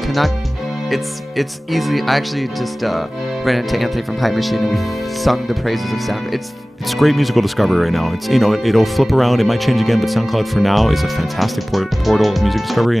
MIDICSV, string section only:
0, 0, Header, 1, 2, 480
1, 0, Start_track
1, 0, Tempo, 638298
1, 421, Time_signature, 4, 2, 24, 8
1, 9665, End_track
2, 0, Start_track
2, 0, Title_t, "String section"
2, 0, Program_c, 0, 48
2, 0, Note_on_c, 0, 45, 111
2, 0, Note_on_c, 0, 57, 102
2, 0, Note_on_c, 0, 67, 106
2, 0, Note_on_c, 0, 72, 116
2, 346, Note_off_c, 0, 45, 0
2, 347, Note_off_c, 0, 57, 0
2, 348, Note_off_c, 0, 67, 0
2, 350, Note_off_c, 0, 72, 0
2, 418, Note_on_c, 0, 50, 95
2, 420, Note_on_c, 0, 57, 89
2, 423, Note_on_c, 0, 66, 92
2, 426, Note_on_c, 0, 72, 111
2, 1095, Note_off_c, 0, 50, 0
2, 1097, Note_off_c, 0, 57, 0
2, 1098, Note_off_c, 0, 66, 0
2, 1099, Note_off_c, 0, 72, 0
2, 1282, Note_on_c, 0, 50, 98
2, 1285, Note_on_c, 0, 57, 86
2, 1287, Note_on_c, 0, 66, 88
2, 1290, Note_on_c, 0, 72, 99
2, 1821, Note_off_c, 0, 50, 0
2, 1822, Note_off_c, 0, 57, 0
2, 1823, Note_off_c, 0, 66, 0
2, 1825, Note_off_c, 0, 72, 0
2, 1864, Note_on_c, 0, 50, 78
2, 1867, Note_on_c, 0, 57, 75
2, 1869, Note_on_c, 0, 66, 72
2, 1871, Note_on_c, 0, 72, 82
2, 2088, Note_off_c, 0, 50, 0
2, 2089, Note_off_c, 0, 57, 0
2, 2090, Note_off_c, 0, 66, 0
2, 2091, Note_off_c, 0, 72, 0
2, 2101, Note_on_c, 0, 50, 73
2, 2103, Note_on_c, 0, 57, 67
2, 2106, Note_on_c, 0, 66, 66
2, 2108, Note_on_c, 0, 72, 76
2, 2322, Note_off_c, 0, 57, 0
2, 2326, Note_off_c, 0, 50, 0
2, 2327, Note_off_c, 0, 72, 0
2, 2329, Note_off_c, 0, 66, 0
2, 2329, Note_on_c, 0, 48, 103
2, 2331, Note_on_c, 0, 57, 86
2, 2334, Note_on_c, 0, 64, 86
2, 2336, Note_on_c, 0, 72, 103
2, 2687, Note_off_c, 0, 48, 0
2, 2688, Note_off_c, 0, 57, 0
2, 2690, Note_off_c, 0, 64, 0
2, 2691, Note_off_c, 0, 72, 0
2, 2715, Note_on_c, 0, 48, 96
2, 2717, Note_on_c, 0, 57, 84
2, 2720, Note_on_c, 0, 64, 89
2, 2722, Note_on_c, 0, 72, 106
2, 3032, Note_off_c, 0, 48, 0
2, 3033, Note_off_c, 0, 57, 0
2, 3034, Note_off_c, 0, 64, 0
2, 3036, Note_off_c, 0, 72, 0
2, 3074, Note_on_c, 0, 48, 96
2, 3076, Note_on_c, 0, 57, 101
2, 3079, Note_on_c, 0, 64, 96
2, 3081, Note_on_c, 0, 72, 119
2, 4194, Note_off_c, 0, 48, 0
2, 4195, Note_off_c, 0, 57, 0
2, 4197, Note_off_c, 0, 64, 0
2, 4198, Note_off_c, 0, 72, 0
2, 4257, Note_on_c, 0, 47, 106
2, 4260, Note_on_c, 0, 57, 87
2, 4262, Note_on_c, 0, 62, 89
2, 4264, Note_on_c, 0, 71, 114
2, 4935, Note_off_c, 0, 47, 0
2, 4936, Note_off_c, 0, 57, 0
2, 4937, Note_off_c, 0, 62, 0
2, 4938, Note_off_c, 0, 71, 0
2, 5133, Note_on_c, 0, 47, 98
2, 5135, Note_on_c, 0, 57, 88
2, 5137, Note_on_c, 0, 62, 80
2, 5140, Note_on_c, 0, 71, 111
2, 5666, Note_off_c, 0, 47, 0
2, 5667, Note_off_c, 0, 57, 0
2, 5668, Note_off_c, 0, 62, 0
2, 5670, Note_off_c, 0, 71, 0
2, 5687, Note_on_c, 0, 47, 82
2, 5690, Note_on_c, 0, 57, 73
2, 5693, Note_on_c, 0, 62, 75
2, 5695, Note_on_c, 0, 71, 83
2, 5919, Note_off_c, 0, 47, 0
2, 5921, Note_off_c, 0, 57, 0
2, 5922, Note_off_c, 0, 62, 0
2, 5923, Note_off_c, 0, 71, 0
2, 5933, Note_on_c, 0, 47, 69
2, 5935, Note_on_c, 0, 57, 68
2, 5938, Note_on_c, 0, 62, 71
2, 5940, Note_on_c, 0, 71, 86
2, 6160, Note_off_c, 0, 57, 0
2, 6162, Note_off_c, 0, 47, 0
2, 6165, Note_off_c, 0, 62, 0
2, 6166, Note_off_c, 0, 71, 0
2, 6167, Note_on_c, 0, 45, 96
2, 6169, Note_on_c, 0, 57, 82
2, 6171, Note_on_c, 0, 67, 92
2, 6174, Note_on_c, 0, 72, 110
2, 6526, Note_off_c, 0, 45, 0
2, 6528, Note_off_c, 0, 57, 0
2, 6529, Note_off_c, 0, 67, 0
2, 6530, Note_off_c, 0, 72, 0
2, 6567, Note_on_c, 0, 45, 93
2, 6569, Note_on_c, 0, 57, 85
2, 6572, Note_on_c, 0, 67, 88
2, 6575, Note_on_c, 0, 72, 102
2, 6878, Note_off_c, 0, 45, 0
2, 6879, Note_off_c, 0, 57, 0
2, 6881, Note_off_c, 0, 67, 0
2, 6882, Note_off_c, 0, 72, 0
2, 6900, Note_on_c, 0, 45, 99
2, 6902, Note_on_c, 0, 57, 98
2, 6904, Note_on_c, 0, 67, 95
2, 6907, Note_on_c, 0, 72, 106
2, 8027, Note_off_c, 0, 45, 0
2, 8028, Note_off_c, 0, 57, 0
2, 8029, Note_off_c, 0, 67, 0
2, 8030, Note_off_c, 0, 72, 0
2, 8098, Note_on_c, 0, 50, 101
2, 8100, Note_on_c, 0, 57, 92
2, 8103, Note_on_c, 0, 66, 100
2, 8105, Note_on_c, 0, 72, 117
2, 8775, Note_off_c, 0, 50, 0
2, 8777, Note_off_c, 0, 57, 0
2, 8778, Note_off_c, 0, 66, 0
2, 8779, Note_off_c, 0, 72, 0
2, 8961, Note_on_c, 0, 50, 102
2, 8963, Note_on_c, 0, 57, 89
2, 8966, Note_on_c, 0, 66, 93
2, 8969, Note_on_c, 0, 72, 104
2, 9500, Note_off_c, 0, 50, 0
2, 9501, Note_off_c, 0, 57, 0
2, 9503, Note_off_c, 0, 66, 0
2, 9504, Note_off_c, 0, 72, 0
2, 9543, Note_on_c, 0, 50, 84
2, 9545, Note_on_c, 0, 57, 79
2, 9548, Note_on_c, 0, 66, 76
2, 9551, Note_on_c, 0, 72, 92
2, 9665, Note_off_c, 0, 50, 0
2, 9665, Note_off_c, 0, 57, 0
2, 9665, Note_off_c, 0, 66, 0
2, 9665, Note_off_c, 0, 72, 0
2, 9665, End_track
0, 0, End_of_file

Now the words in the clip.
Cannot. It's it's easily. I actually just uh, ran into Anthony from Hype Machine and we sung the praises of SoundCloud. It's It's great musical discovery right now. It's you know it, it'll flip around. It might change again, but SoundCloud for now is a fantastic por- portal of music discovery.